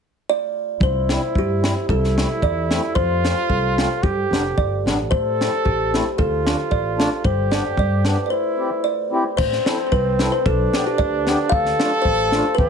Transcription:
0.29 kalimba D5
0.80 upright bass C2, trumpet E4, kalimba C5, kick
1.09 accordion G3 C4 E4, snare
1.35 upright bass G2, kalimba G4, kick
1.61 accordion G3 C4 E4, snare
1.88 upright bass C2, trumpet E4, kalimba A4, kick
2.04 snare
2.15 accordion A3 C4 E4, snare
2.42 upright bass E2, kalimba D5, kick
2.70 accordion A3 C4 E4, snare
2.95 upright bass F2, trumpet F4, kalimba C5, kick
3.23 accordion A3 C4 F4, snare
3.49 upright bass C2, kalimba A4, kick
3.77 accordion A3 C4 F4, snare
4.03 upright bass G2, trumpet G4, kalimba G4, kick
4.31 upright bass F1, accordion G3 B3 D4, snare
4.58 upright bass G1, kalimba D5, kick
4.85 upright bass A1, accordion G3 B3 D4, snare
5.10 upright bass A2, trumpet A4, kalimba C5, kick
5.39 accordion A3 C4 E4, snare
5.65 upright bass A1, kalimba G4, kick
5.92 accordion A3 C4 E4, snare
6.18 upright bass D2, trumpet F4, kalimba A4, kick
6.44 accordion A3 D4 F4, snare
6.71 upright bass A1, kalimba D5, kick
6.97 accordion A3 D4 F4, snare
7.24 upright bass G1, trumpet G4, kalimba C5, kick
7.51 accordion B3 D4 G4, kalimba D5, snare
7.77 upright bass G2, kalimba D5, kick
8.05 accordion B3 D4 G4, kalimba B4, snare
8.26 kalimba D5
8.30 trumpet E4, kalimba C5
8.57 accordion C4 E4 G4
8.84 kalimba D5
9.11 accordion C4 E4 G4
9.37 upright bass A2, trumpet C4, kalimba C5, kick, crash
9.52 snare
9.66 accordion C4 E4 A4, snare
9.87 kalimba C5
9.92 upright bass C2, kalimba B4, kick
10.19 accordion C4 E4 A4, snare
10.32 kalimba C5
10.46 upright bass B1, trumpet D4, kalimba A4, kick
10.73 accordion B3 D4 G4, snare
10.87 kalimba G4
10.98 upright bass D2, kalimba D5, kick
11.25 accordion B3 D4 G4, snare
11.49 upright bass D2, kalimba F5, kick
11.54 trumpet A4
11.66 snare
11.79 accordion A3 D4 F4, snare
12.02 upright bass A1, kalimba C5, kick
12.32 accordion A3 D4 F4, snare
12.55 upright bass E2, kalimba B4, kick
12.59 trumpet G#4

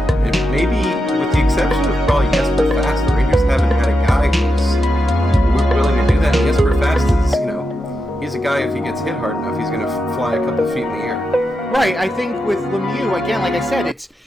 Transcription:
Already playing: ambient pad F#3 C#4 D#4 A#4, synth texture A#3 F#4 D#5, synth pluck D#5, synth keys D#5 F#5 A#5
0.09 808-style bass F#1, synth keys A#4, kick, cross-stick, closed hi-hat
0.33 synth keys F#4, snare, closed hi-hat
0.58 808-style bass A#1, synth keys D#4, closed hi-hat
0.83 synth keys A#5, closed hi-hat
1.08 synth keys F#5, closed hi-hat
1.34 808-style bass F#1, synth keys A#5, kick, closed hi-hat
1.59 synth keys F#5, closed hi-hat
1.71 cross-stick
1.83 synth keys D#5, closed hi-hat
2.08 808-style bass F#1, synth keys A#4, kick, cross-stick, closed hi-hat
2.33 synth keys F#4, synth pluck C#5, snare, closed hi-hat
2.58 808-style bass G#1, synth keys D#4, synth pluck A#4, closed hi-hat
2.71 cross-stick
2.83 synth keys A#5, closed hi-hat
3.08 808-style bass F#1, synth keys F#5, kick, closed hi-hat
3.33 808-style bass C#2, ambient pad C#3 G#3 B3 F4, synth texture B3 F4 C#5, synth pluck B4, synth keys B5, kick, closed hi-hat
3.59 808-style bass C#2, synth keys F5, closed hi-hat
3.71 cross-stick
3.84 synth keys C#5, closed hi-hat
4.09 808-style bass C#2, synth keys B4, kick, cross-stick, closed hi-hat
4.33 synth keys F4, snare, closed hi-hat
4.58 synth keys C#4, closed hi-hat
4.83 synth keys B5, closed hi-hat
5.09 808-style bass F2, synth keys F5, closed hi-hat
5.34 808-style bass C#2, synth keys B5, kick, closed hi-hat
5.59 synth keys F5, closed hi-hat
5.71 cross-stick
5.84 808-style bass B1, synth keys C#5, closed hi-hat
6.08 808-style bass C#2, synth keys B4, kick, cross-stick, closed hi-hat
6.33 synth keys F4, synth pluck A#4, snare, closed hi-hat
6.46 808-style bass B1
6.58 808-style bass C#2, synth keys C#4, synth pluck G#4, kick, closed hi-hat
6.71 cross-stick
6.83 synth keys B5, closed hi-hat
6.96 cross-stick
7.08 808-style bass C#2, synth keys F5, kick, closed hi-hat
7.33 ambient pad F#2 D#3 A#3 F#4, synth texture A#3 F#4 D#5, synth pluck D#5, synth keys A#5
7.59 synth keys F#5
7.83 synth keys D#5
8.09 synth keys A#4
8.33 synth keys F#4
8.59 synth keys D#4
8.84 synth keys A#5
9.08 synth keys F#5
9.34 synth keys A#5
9.58 synth keys F#5
9.83 synth keys D#5
10.08 synth keys A#4
10.33 synth keys F#4, synth pluck C#5
10.59 synth keys D#4, synth pluck A#4
10.83 synth keys A#5
11.09 synth keys F#5
11.33 ambient pad C#2 C#3 B3 F4, synth texture B3 F4 C#5, synth pluck B4, synth keys B5
11.58 synth keys F5
11.84 synth keys C#5
12.09 synth keys B4
12.33 synth keys F4
12.59 synth keys C#4
12.84 synth keys B5
13.09 synth keys F5
13.34 synth keys B5
13.59 synth keys F5
13.84 synth keys C#5

